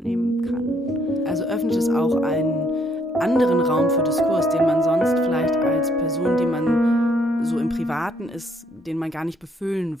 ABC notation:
X:1
M:4/4
L:1/8
Q:1/4=145
K:Dbdor
V:1 name="Grand piano"
[B,B]2 [Cc] [Dd] [Ee] [Dd] [Ee]2 | [B,B]2 [Dd] [Ee]4 [Ff] | [Cc]2 [Dd] [Ee] [Ff] [Ee] [Ff]2 | [Cc]2 [Ee] [Dd]3 [Cc] z |
B,6 z2 | z8 |]